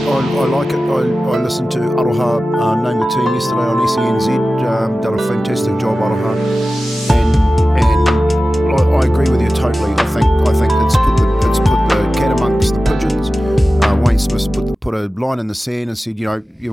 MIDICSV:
0, 0, Header, 1, 8, 480
1, 0, Start_track
1, 0, Tempo, 480000
1, 1339, Time_signature, 4, 2, 24, 8
1, 14747, End_track
2, 0, Start_track
2, 0, Title_t, "Synth bell"
2, 0, Program_c, 0, 98
2, 144, Note_on_c, 0, 83, 78
2, 821, Note_off_c, 0, 83, 0
2, 2537, Note_on_c, 0, 81, 71
2, 2989, Note_off_c, 0, 81, 0
2, 3015, Note_on_c, 0, 83, 76
2, 3245, Note_off_c, 0, 83, 0
2, 3265, Note_on_c, 0, 84, 99
2, 3942, Note_off_c, 0, 84, 0
2, 3975, Note_on_c, 0, 81, 80
2, 4657, Note_off_c, 0, 81, 0
2, 7098, Note_on_c, 0, 81, 107
2, 7778, Note_off_c, 0, 81, 0
2, 7822, Note_on_c, 0, 83, 80
2, 8500, Note_off_c, 0, 83, 0
2, 10214, Note_on_c, 0, 81, 75
2, 10668, Note_off_c, 0, 81, 0
2, 10696, Note_on_c, 0, 83, 78
2, 10926, Note_off_c, 0, 83, 0
2, 10946, Note_on_c, 0, 84, 98
2, 11622, Note_off_c, 0, 84, 0
2, 11659, Note_on_c, 0, 81, 86
2, 12339, Note_off_c, 0, 81, 0
2, 14747, End_track
3, 0, Start_track
3, 0, Title_t, "Five-string banjo"
3, 0, Program_c, 1, 105
3, 0, Note_on_c, 1, 57, 66
3, 0, Note_on_c, 1, 65, 64
3, 0, Note_on_c, 1, 74, 73
3, 1318, Note_off_c, 1, 74, 0
3, 1336, Note_on_c, 1, 76, 77
3, 3218, Note_off_c, 1, 65, 0
3, 3238, Note_off_c, 1, 76, 0
3, 3258, Note_on_c, 1, 67, 61
3, 3262, Note_on_c, 1, 72, 77
3, 5159, Note_off_c, 1, 67, 0
3, 5160, Note_off_c, 1, 72, 0
3, 5180, Note_on_c, 1, 67, 64
3, 5182, Note_on_c, 1, 71, 77
3, 7057, Note_off_c, 1, 57, 0
3, 7081, Note_off_c, 1, 67, 0
3, 7081, Note_off_c, 1, 71, 0
3, 7093, Note_on_c, 1, 69, 65
3, 7099, Note_on_c, 1, 77, 78
3, 7102, Note_on_c, 1, 62, 68
3, 10899, Note_off_c, 1, 69, 0
3, 10899, Note_off_c, 1, 77, 0
3, 10900, Note_off_c, 1, 62, 0
3, 10938, Note_on_c, 1, 60, 70
3, 10943, Note_on_c, 1, 69, 63
3, 10945, Note_on_c, 1, 79, 77
3, 12840, Note_off_c, 1, 60, 0
3, 12840, Note_off_c, 1, 79, 0
3, 12841, Note_off_c, 1, 69, 0
3, 12856, Note_on_c, 1, 69, 66
3, 12859, Note_on_c, 1, 59, 68
3, 12862, Note_on_c, 1, 79, 76
3, 14747, Note_off_c, 1, 59, 0
3, 14747, Note_off_c, 1, 69, 0
3, 14747, Note_off_c, 1, 79, 0
3, 14747, End_track
4, 0, Start_track
4, 0, Title_t, "Analog synth pad"
4, 0, Program_c, 2, 89
4, 0, Note_on_c, 2, 50, 75
4, 0, Note_on_c, 2, 53, 69
4, 0, Note_on_c, 2, 57, 70
4, 0, Note_on_c, 2, 65, 70
4, 0, Note_on_c, 2, 69, 88
4, 3220, Note_off_c, 2, 53, 0
4, 3220, Note_off_c, 2, 57, 0
4, 3221, Note_off_c, 2, 50, 0
4, 3221, Note_off_c, 2, 65, 0
4, 3259, Note_on_c, 2, 55, 70
4, 3260, Note_on_c, 2, 48, 80
4, 3260, Note_on_c, 2, 57, 70
4, 3260, Note_on_c, 2, 64, 74
4, 5139, Note_off_c, 2, 69, 0
4, 5160, Note_off_c, 2, 48, 0
4, 5160, Note_off_c, 2, 64, 0
4, 5179, Note_on_c, 2, 69, 83
4, 5180, Note_on_c, 2, 47, 77
4, 5180, Note_on_c, 2, 62, 72
4, 7061, Note_off_c, 2, 55, 0
4, 7061, Note_off_c, 2, 57, 0
4, 7080, Note_off_c, 2, 47, 0
4, 7080, Note_off_c, 2, 62, 0
4, 7080, Note_off_c, 2, 69, 0
4, 7098, Note_on_c, 2, 53, 74
4, 7098, Note_on_c, 2, 65, 72
4, 7098, Note_on_c, 2, 69, 83
4, 7099, Note_on_c, 2, 50, 77
4, 7099, Note_on_c, 2, 57, 71
4, 8999, Note_off_c, 2, 65, 0
4, 9017, Note_on_c, 2, 67, 71
4, 10900, Note_off_c, 2, 50, 0
4, 10900, Note_off_c, 2, 53, 0
4, 10900, Note_off_c, 2, 69, 0
4, 10937, Note_on_c, 2, 55, 67
4, 10938, Note_on_c, 2, 52, 76
4, 10938, Note_on_c, 2, 60, 74
4, 12839, Note_off_c, 2, 55, 0
4, 12839, Note_off_c, 2, 60, 0
4, 12840, Note_off_c, 2, 52, 0
4, 12859, Note_on_c, 2, 50, 79
4, 12860, Note_on_c, 2, 55, 72
4, 12860, Note_on_c, 2, 59, 70
4, 14738, Note_off_c, 2, 67, 0
4, 14739, Note_off_c, 2, 57, 0
4, 14747, Note_off_c, 2, 50, 0
4, 14747, Note_off_c, 2, 55, 0
4, 14747, Note_off_c, 2, 59, 0
4, 14747, End_track
5, 0, Start_track
5, 0, Title_t, "808-style bass"
5, 0, Program_c, 3, 38
5, 7099, Note_on_c, 3, 38, 108
5, 7330, Note_off_c, 3, 38, 0
5, 7341, Note_on_c, 3, 38, 103
5, 7570, Note_off_c, 3, 38, 0
5, 7580, Note_on_c, 3, 38, 110
5, 7810, Note_off_c, 3, 38, 0
5, 7818, Note_on_c, 3, 38, 99
5, 8740, Note_off_c, 3, 38, 0
5, 8778, Note_on_c, 3, 38, 102
5, 10178, Note_off_c, 3, 38, 0
5, 10219, Note_on_c, 3, 38, 106
5, 10910, Note_off_c, 3, 38, 0
5, 10939, Note_on_c, 3, 33, 106
5, 11170, Note_off_c, 3, 33, 0
5, 11180, Note_on_c, 3, 33, 104
5, 11410, Note_off_c, 3, 33, 0
5, 11419, Note_on_c, 3, 33, 106
5, 11650, Note_off_c, 3, 33, 0
5, 11656, Note_on_c, 3, 33, 101
5, 12579, Note_off_c, 3, 33, 0
5, 12618, Note_on_c, 3, 31, 106
5, 13218, Note_on_c, 3, 35, 98
5, 13233, Note_off_c, 3, 31, 0
5, 13560, Note_off_c, 3, 35, 0
5, 13577, Note_on_c, 3, 38, 99
5, 14039, Note_off_c, 3, 38, 0
5, 14059, Note_on_c, 3, 31, 106
5, 14747, Note_off_c, 3, 31, 0
5, 14747, End_track
6, 0, Start_track
6, 0, Title_t, "Downlifter"
6, 0, Program_c, 4, 103
6, 0, Note_on_c, 4, 60, 83
6, 3259, Note_off_c, 4, 60, 0
6, 14747, End_track
7, 0, Start_track
7, 0, Title_t, "Riser"
7, 0, Program_c, 5, 103
7, 5179, Note_on_c, 5, 60, 80
7, 7099, Note_off_c, 5, 60, 0
7, 14747, End_track
8, 0, Start_track
8, 0, Title_t, "Drums"
8, 7099, Note_on_c, 9, 42, 77
8, 7100, Note_on_c, 9, 36, 118
8, 7199, Note_off_c, 9, 42, 0
8, 7200, Note_off_c, 9, 36, 0
8, 7337, Note_on_c, 9, 42, 62
8, 7341, Note_on_c, 9, 36, 94
8, 7437, Note_off_c, 9, 42, 0
8, 7441, Note_off_c, 9, 36, 0
8, 7579, Note_on_c, 9, 42, 66
8, 7679, Note_off_c, 9, 42, 0
8, 7818, Note_on_c, 9, 36, 81
8, 7820, Note_on_c, 9, 42, 75
8, 7918, Note_off_c, 9, 36, 0
8, 7920, Note_off_c, 9, 42, 0
8, 8059, Note_on_c, 9, 42, 59
8, 8071, Note_on_c, 9, 39, 115
8, 8159, Note_off_c, 9, 42, 0
8, 8171, Note_off_c, 9, 39, 0
8, 8300, Note_on_c, 9, 42, 71
8, 8400, Note_off_c, 9, 42, 0
8, 8538, Note_on_c, 9, 42, 60
8, 8638, Note_off_c, 9, 42, 0
8, 8780, Note_on_c, 9, 42, 71
8, 8880, Note_off_c, 9, 42, 0
8, 9019, Note_on_c, 9, 42, 81
8, 9119, Note_off_c, 9, 42, 0
8, 9258, Note_on_c, 9, 42, 65
8, 9358, Note_off_c, 9, 42, 0
8, 9497, Note_on_c, 9, 42, 64
8, 9597, Note_off_c, 9, 42, 0
8, 9738, Note_on_c, 9, 46, 57
8, 9838, Note_off_c, 9, 46, 0
8, 9977, Note_on_c, 9, 42, 60
8, 9989, Note_on_c, 9, 39, 113
8, 10077, Note_off_c, 9, 42, 0
8, 10089, Note_off_c, 9, 39, 0
8, 10219, Note_on_c, 9, 36, 84
8, 10219, Note_on_c, 9, 42, 71
8, 10319, Note_off_c, 9, 36, 0
8, 10319, Note_off_c, 9, 42, 0
8, 10458, Note_on_c, 9, 42, 58
8, 10558, Note_off_c, 9, 42, 0
8, 10698, Note_on_c, 9, 42, 72
8, 10798, Note_off_c, 9, 42, 0
8, 10938, Note_on_c, 9, 42, 78
8, 10939, Note_on_c, 9, 36, 117
8, 11038, Note_off_c, 9, 42, 0
8, 11039, Note_off_c, 9, 36, 0
8, 11176, Note_on_c, 9, 42, 62
8, 11180, Note_on_c, 9, 36, 95
8, 11276, Note_off_c, 9, 42, 0
8, 11280, Note_off_c, 9, 36, 0
8, 11417, Note_on_c, 9, 42, 65
8, 11517, Note_off_c, 9, 42, 0
8, 11657, Note_on_c, 9, 36, 82
8, 11658, Note_on_c, 9, 42, 73
8, 11757, Note_off_c, 9, 36, 0
8, 11758, Note_off_c, 9, 42, 0
8, 11897, Note_on_c, 9, 42, 58
8, 11909, Note_on_c, 9, 39, 114
8, 11997, Note_off_c, 9, 42, 0
8, 12009, Note_off_c, 9, 39, 0
8, 12139, Note_on_c, 9, 42, 71
8, 12239, Note_off_c, 9, 42, 0
8, 12378, Note_on_c, 9, 42, 61
8, 12478, Note_off_c, 9, 42, 0
8, 12619, Note_on_c, 9, 42, 73
8, 12719, Note_off_c, 9, 42, 0
8, 12858, Note_on_c, 9, 42, 78
8, 12958, Note_off_c, 9, 42, 0
8, 13098, Note_on_c, 9, 42, 62
8, 13198, Note_off_c, 9, 42, 0
8, 13338, Note_on_c, 9, 42, 66
8, 13438, Note_off_c, 9, 42, 0
8, 13577, Note_on_c, 9, 36, 80
8, 13579, Note_on_c, 9, 46, 56
8, 13677, Note_off_c, 9, 36, 0
8, 13679, Note_off_c, 9, 46, 0
8, 13818, Note_on_c, 9, 42, 59
8, 13830, Note_on_c, 9, 39, 110
8, 13918, Note_off_c, 9, 42, 0
8, 13930, Note_off_c, 9, 39, 0
8, 14059, Note_on_c, 9, 36, 86
8, 14059, Note_on_c, 9, 42, 71
8, 14159, Note_off_c, 9, 36, 0
8, 14159, Note_off_c, 9, 42, 0
8, 14297, Note_on_c, 9, 42, 62
8, 14397, Note_off_c, 9, 42, 0
8, 14539, Note_on_c, 9, 42, 71
8, 14639, Note_off_c, 9, 42, 0
8, 14747, End_track
0, 0, End_of_file